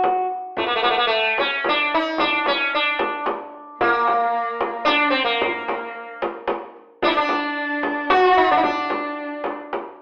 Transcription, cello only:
3.80 4.89 A#3 medium
4.87 5.15 D4 medium
5.14 5.27 C4 medium
5.28 6.32 A#3 medium
7.03 7.16 D4 medium
7.16 8.12 D4 medium
8.10 8.52 F#4 medium
8.51 8.64 D4 medium
8.65 9.55 D4 medium

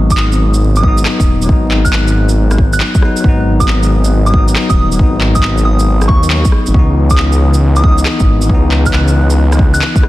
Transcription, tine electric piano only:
0.00 0.79 F#3 medium
0.00 0.82 B3 medium
0.00 0.84 D#4 medium
0.80 1.43 F#3 medium
0.84 1.47 B3 medium
0.84 1.50 D#4 loud
1.44 2.98 F#3 medium
1.48 3.00 B3 medium
1.53 3.02 D#4 medium
3.01 3.19 F#3 medium
3.01 3.23 B3 medium
3.01 3.24 D#4 medium
3.21 4.29 F#3 medium
3.21 4.32 B3 medium
3.28 4.34 D#4 loud
4.30 4.94 F#3 medium
4.30 4.98 B3 medium
4.38 5.00 D#4 loud
4.95 6.49 F#3 medium
4.99 6.51 B3 medium
4.99 6.53 D#4 medium
6.71 7.79 E3 medium
6.71 7.82 B3 medium
6.79 7.84 D#4 loud
7.80 8.45 E3 medium
7.84 8.48 B3 medium
7.88 8.50 D#4 loud
8.46 10.00 E3 medium
8.46 10.01 B3 medium
8.54 10.04 D#4 medium
10.01 10.09 E3 medium
10.01 10.09 B3 medium
10.01 10.09 D#4 medium

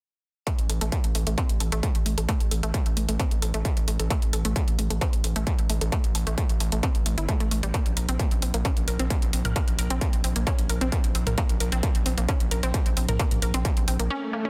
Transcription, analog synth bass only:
0.59 0.68 A1 medium
0.70 0.79 A1 loud
0.81 0.91 A1 medium
1.04 1.13 A1 medium
1.15 1.25 A1 loud
1.27 1.36 A1 medium
1.50 1.59 A1 medium
1.60 1.70 A1 loud
1.72 1.81 A1 medium
1.95 2.04 A1 medium
2.06 2.16 A1 loud
2.18 2.27 A1 medium
2.40 2.50 A1 medium
2.51 2.61 A1 loud
2.63 2.72 A1 medium
2.86 2.95 A1 medium
2.97 3.07 A1 loud
3.09 3.18 A1 medium
3.31 3.41 A1 medium
3.42 3.52 A1 loud
3.54 3.63 A1 medium
3.77 3.86 A1 medium
3.88 3.98 A1 loud
4.00 4.09 A1 medium
4.22 4.31 A1 medium
4.33 4.43 A1 loud
4.45 4.54 A1 medium
4.68 4.77 A1 medium
4.79 4.89 A1 medium
4.90 5.00 A1 medium
5.13 5.22 A1 medium
5.24 5.34 A1 loud
5.36 5.45 A1 medium
5.59 5.68 A1 medium
5.70 5.79 A1 loud
5.81 5.91 A1 medium
6.04 6.13 A1 medium
6.15 6.25 A1 loud
6.27 6.36 A1 medium
6.49 6.59 A1 medium
6.60 6.70 A1 loud
6.72 6.81 A1 medium
6.95 7.04 A1 medium
7.06 7.16 A1 loud
7.18 7.27 G1 medium
7.40 7.50 A1 medium
7.51 7.61 A1 loud
7.63 7.72 A1 medium
7.86 7.95 A#1 medium
7.97 8.07 A#1 loud
8.08 8.18 A#1 medium
8.31 8.41 A#1 medium
8.42 8.52 A#1 loud
8.54 8.63 A#1 medium
8.77 8.86 A#1 medium
8.88 8.98 A#1 loud
8.99 9.09 A#1 medium
9.22 9.31 A#1 medium
9.33 9.43 A#1 medium
9.45 9.54 A#1 medium
9.68 9.77 A#1 medium
9.79 9.89 A#1 loud
9.90 10.00 A#1 medium
10.13 10.22 A#1 medium
10.24 10.34 A#1 loud
10.36 10.45 A#1 medium
10.59 10.68 A#1 medium
10.70 10.79 A#1 loud
10.81 10.91 A#1 medium
11.04 11.13 A#1 medium
11.15 11.25 A#1 loud
11.27 11.36 A#1 medium
11.50 11.59 A#1 medium
11.60 11.70 A#1 loud
11.72 11.81 A#1 medium
11.95 12.04 A#1 medium
12.06 12.16 A#1 loud
12.18 12.27 A#1 medium
12.40 12.50 A#1 medium
12.51 12.61 A#1 loud
12.63 12.72 A#1 medium
12.86 12.95 A#1 medium
12.97 13.07 A#1 loud
13.09 13.18 A#1 medium
13.31 13.41 A#1 medium
13.42 13.52 A#1 loud
13.54 13.63 A#1 medium
13.77 13.86 A#1 medium
13.88 13.98 A#1 loud
13.99 14.09 A#1 medium

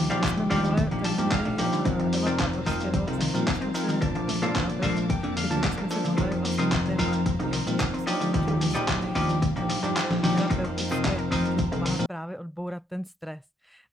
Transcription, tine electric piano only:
0.10 0.47 F3 medium
0.10 0.47 D#4 medium
0.10 0.48 G4 medium
0.50 0.72 F3 loud
0.50 0.72 D4 medium
0.50 0.72 D#4 medium
0.50 0.73 G4 loud
0.91 1.13 F3 medium
0.91 1.13 D4 medium
0.91 1.13 D#4 medium
0.91 1.13 G4 medium
1.18 1.55 F3 medium
1.18 1.55 D#4 medium
1.18 1.56 G4 medium
1.58 1.82 F3 medium
1.58 1.82 D4 medium
1.58 1.82 D#4 medium
1.58 1.83 G4 loud
1.85 2.23 F3 medium
1.85 2.23 C4 medium
1.85 2.23 D#4 medium
1.85 2.23 A#4 loud
2.26 2.63 F3 medium
2.26 2.63 C4 medium
2.26 2.63 D#4 medium
2.26 2.64 A#4 medium
2.66 2.88 F3 loud
2.66 2.88 C4 medium
2.66 2.89 D#4 medium
2.66 2.89 A#4 loud
3.07 3.29 F3 medium
3.07 3.29 C4 medium
3.07 3.29 D#4 medium
3.07 3.29 A#4 medium
3.34 3.71 F3 medium
3.34 3.71 C4 medium
3.34 3.72 D#4 medium
3.34 3.72 A#4 medium
3.74 3.98 F3 medium
3.74 3.98 C4 medium
3.74 3.99 D#4 medium
3.74 3.99 A#4 loud
4.01 4.39 F3 medium
4.01 4.39 A#3 medium
4.01 4.39 D4 medium
4.01 4.39 A5 loud
4.42 4.79 F3 medium
4.42 4.80 A#3 medium
4.42 4.80 D4 medium
4.42 4.80 A5 medium
4.82 5.04 F3 loud
4.82 5.05 A#3 loud
4.82 5.05 D4 loud
4.82 5.05 A4 loud
5.23 5.45 F3 medium
5.23 5.45 A#3 medium
5.23 5.45 D4 medium
5.23 5.46 A4 medium
5.50 5.87 F3 medium
5.50 5.88 A#3 medium
5.50 5.88 D4 medium
5.50 5.88 A5 medium
5.90 6.14 F3 medium
5.90 6.15 A#3 medium
5.90 6.15 D4 medium
5.90 6.15 A4 loud
6.17 6.55 F3 medium
6.17 6.55 C4 medium
6.17 6.55 D#4 medium
6.17 6.56 A#4 loud
6.58 6.96 F3 medium
6.58 6.96 C4 medium
6.58 6.96 D#4 medium
6.58 6.96 A#4 medium
6.98 7.21 F3 loud
6.98 7.21 C4 medium
6.98 7.21 D#4 loud
6.98 7.21 A#4 loud
7.39 7.61 F3 medium
7.39 7.61 C4 medium
7.39 7.62 D#4 medium
7.39 7.62 A#4 medium
7.66 8.04 F3 medium
7.66 8.04 C4 medium
7.66 8.04 D#4 medium
7.66 8.04 A#4 medium
8.07 8.31 F3 medium
8.07 8.31 D4 medium
8.07 8.31 D#4 medium
8.07 8.31 G4 loud
8.34 8.71 F3 medium
8.34 8.72 D#4 medium
8.34 8.72 G4 loud
8.74 9.12 F3 medium
8.74 9.12 D#4 medium
8.74 9.12 G4 medium
9.15 9.37 F3 loud
9.15 9.37 D4 medium
9.15 9.37 D#4 medium
9.15 9.38 G4 loud
9.56 9.78 F3 medium
9.56 9.78 D4 medium
9.56 9.78 D#4 medium
9.56 9.78 G4 loud
9.83 10.20 F3 medium
9.83 10.20 D#4 medium
9.83 10.21 G4 medium
10.23 10.47 F3 medium
10.23 10.47 D4 medium
10.23 10.47 D#4 medium
10.23 10.47 G4 loud
10.50 10.88 F3 medium
10.50 10.88 C4 medium
10.50 10.88 D#4 medium
10.50 10.88 A#4 loud
10.91 11.28 F3 medium
10.91 11.28 C4 medium
10.91 11.28 D#4 medium
10.91 11.29 A#4 medium
11.31 11.53 F3 loud
11.31 11.53 C4 medium
11.31 11.54 D#4 medium
11.31 11.54 A#4 loud
11.72 11.94 F3 medium
11.72 11.94 C4 medium
11.72 11.94 D#4 medium
11.72 11.94 A#4 medium
11.99 12.06 F3 medium
11.99 12.06 C4 medium
11.99 12.06 D#4 medium
11.99 12.06 A#4 medium

